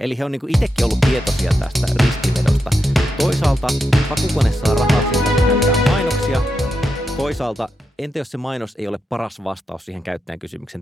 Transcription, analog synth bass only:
0, 0, Header, 1, 2, 480
1, 0, Start_track
1, 0, Key_signature, 5, "major"
1, 0, Tempo, 483871
1, 538, Time_signature, 4, 2, 24, 8
1, 9278, End_track
2, 0, Start_track
2, 0, Title_t, "Analog synth bass"
2, 0, Program_c, 0, 38
2, 537, Note_on_c, 0, 35, 103
2, 630, Note_off_c, 0, 35, 0
2, 776, Note_on_c, 0, 35, 93
2, 869, Note_off_c, 0, 35, 0
2, 898, Note_on_c, 0, 35, 79
2, 990, Note_off_c, 0, 35, 0
2, 1017, Note_on_c, 0, 30, 103
2, 1110, Note_off_c, 0, 30, 0
2, 1257, Note_on_c, 0, 30, 95
2, 1350, Note_off_c, 0, 30, 0
2, 1377, Note_on_c, 0, 35, 82
2, 1470, Note_off_c, 0, 35, 0
2, 1496, Note_on_c, 0, 35, 104
2, 1589, Note_off_c, 0, 35, 0
2, 1737, Note_on_c, 0, 35, 95
2, 1830, Note_off_c, 0, 35, 0
2, 1858, Note_on_c, 0, 35, 86
2, 1950, Note_off_c, 0, 35, 0
2, 1976, Note_on_c, 0, 35, 100
2, 2069, Note_off_c, 0, 35, 0
2, 2219, Note_on_c, 0, 35, 92
2, 2311, Note_off_c, 0, 35, 0
2, 2338, Note_on_c, 0, 35, 81
2, 2430, Note_off_c, 0, 35, 0
2, 2456, Note_on_c, 0, 37, 102
2, 2549, Note_off_c, 0, 37, 0
2, 2695, Note_on_c, 0, 32, 94
2, 2789, Note_off_c, 0, 32, 0
2, 2818, Note_on_c, 0, 37, 80
2, 2910, Note_off_c, 0, 37, 0
2, 2936, Note_on_c, 0, 37, 102
2, 3029, Note_off_c, 0, 37, 0
2, 3177, Note_on_c, 0, 37, 97
2, 3270, Note_off_c, 0, 37, 0
2, 3297, Note_on_c, 0, 37, 82
2, 3390, Note_off_c, 0, 37, 0
2, 3415, Note_on_c, 0, 37, 98
2, 3509, Note_off_c, 0, 37, 0
2, 3657, Note_on_c, 0, 37, 94
2, 3750, Note_off_c, 0, 37, 0
2, 3778, Note_on_c, 0, 37, 86
2, 3870, Note_off_c, 0, 37, 0
2, 3896, Note_on_c, 0, 32, 102
2, 3989, Note_off_c, 0, 32, 0
2, 4137, Note_on_c, 0, 32, 92
2, 4230, Note_off_c, 0, 32, 0
2, 4257, Note_on_c, 0, 32, 78
2, 4350, Note_off_c, 0, 32, 0
2, 4376, Note_on_c, 0, 32, 99
2, 4469, Note_off_c, 0, 32, 0
2, 4616, Note_on_c, 0, 32, 95
2, 4709, Note_off_c, 0, 32, 0
2, 4736, Note_on_c, 0, 32, 79
2, 4829, Note_off_c, 0, 32, 0
2, 4856, Note_on_c, 0, 44, 98
2, 4949, Note_off_c, 0, 44, 0
2, 5095, Note_on_c, 0, 30, 97
2, 5189, Note_off_c, 0, 30, 0
2, 5216, Note_on_c, 0, 32, 82
2, 5309, Note_off_c, 0, 32, 0
2, 5336, Note_on_c, 0, 32, 102
2, 5429, Note_off_c, 0, 32, 0
2, 5577, Note_on_c, 0, 32, 94
2, 5670, Note_off_c, 0, 32, 0
2, 5697, Note_on_c, 0, 32, 83
2, 5790, Note_off_c, 0, 32, 0
2, 5816, Note_on_c, 0, 32, 104
2, 5909, Note_off_c, 0, 32, 0
2, 6058, Note_on_c, 0, 32, 94
2, 6150, Note_off_c, 0, 32, 0
2, 6178, Note_on_c, 0, 32, 81
2, 6270, Note_off_c, 0, 32, 0
2, 6296, Note_on_c, 0, 31, 100
2, 6389, Note_off_c, 0, 31, 0
2, 6536, Note_on_c, 0, 37, 97
2, 6629, Note_off_c, 0, 37, 0
2, 6659, Note_on_c, 0, 31, 79
2, 6751, Note_off_c, 0, 31, 0
2, 6777, Note_on_c, 0, 31, 104
2, 6870, Note_off_c, 0, 31, 0
2, 7019, Note_on_c, 0, 31, 100
2, 7110, Note_off_c, 0, 31, 0
2, 7139, Note_on_c, 0, 31, 84
2, 7231, Note_off_c, 0, 31, 0
2, 7256, Note_on_c, 0, 31, 103
2, 7349, Note_off_c, 0, 31, 0
2, 7498, Note_on_c, 0, 31, 96
2, 7590, Note_off_c, 0, 31, 0
2, 7618, Note_on_c, 0, 31, 85
2, 7710, Note_off_c, 0, 31, 0
2, 7737, Note_on_c, 0, 43, 100
2, 7830, Note_off_c, 0, 43, 0
2, 7978, Note_on_c, 0, 43, 95
2, 8070, Note_off_c, 0, 43, 0
2, 8099, Note_on_c, 0, 43, 82
2, 8191, Note_off_c, 0, 43, 0
2, 9278, End_track
0, 0, End_of_file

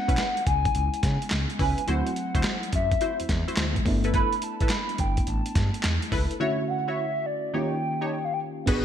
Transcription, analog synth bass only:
0, 0, Header, 1, 2, 480
1, 0, Start_track
1, 0, Tempo, 566038
1, 1593, Time_signature, 4, 2, 24, 8
1, 7498, End_track
2, 0, Start_track
2, 0, Title_t, "Analog synth bass"
2, 0, Program_c, 0, 38
2, 74, Note_on_c, 0, 35, 94
2, 135, Note_off_c, 0, 35, 0
2, 396, Note_on_c, 0, 37, 88
2, 579, Note_off_c, 0, 37, 0
2, 640, Note_on_c, 0, 37, 95
2, 760, Note_off_c, 0, 37, 0
2, 877, Note_on_c, 0, 49, 103
2, 998, Note_off_c, 0, 49, 0
2, 1121, Note_on_c, 0, 37, 87
2, 1241, Note_off_c, 0, 37, 0
2, 1354, Note_on_c, 0, 37, 93
2, 1477, Note_off_c, 0, 37, 0
2, 1598, Note_on_c, 0, 38, 96
2, 1718, Note_off_c, 0, 38, 0
2, 1993, Note_on_c, 0, 38, 96
2, 2055, Note_off_c, 0, 38, 0
2, 2318, Note_on_c, 0, 42, 88
2, 2500, Note_off_c, 0, 42, 0
2, 2716, Note_on_c, 0, 40, 52
2, 2747, Note_off_c, 0, 40, 0
2, 2796, Note_on_c, 0, 40, 100
2, 2918, Note_off_c, 0, 40, 0
2, 3031, Note_on_c, 0, 38, 88
2, 3216, Note_off_c, 0, 38, 0
2, 3272, Note_on_c, 0, 31, 100
2, 3580, Note_off_c, 0, 31, 0
2, 3911, Note_on_c, 0, 33, 87
2, 3974, Note_off_c, 0, 33, 0
2, 4233, Note_on_c, 0, 31, 100
2, 4417, Note_off_c, 0, 31, 0
2, 4477, Note_on_c, 0, 33, 96
2, 4598, Note_off_c, 0, 33, 0
2, 4711, Note_on_c, 0, 43, 110
2, 4835, Note_off_c, 0, 43, 0
2, 4960, Note_on_c, 0, 40, 92
2, 5080, Note_off_c, 0, 40, 0
2, 5191, Note_on_c, 0, 37, 95
2, 5315, Note_off_c, 0, 37, 0
2, 7357, Note_on_c, 0, 32, 116
2, 7498, Note_off_c, 0, 32, 0
2, 7498, End_track
0, 0, End_of_file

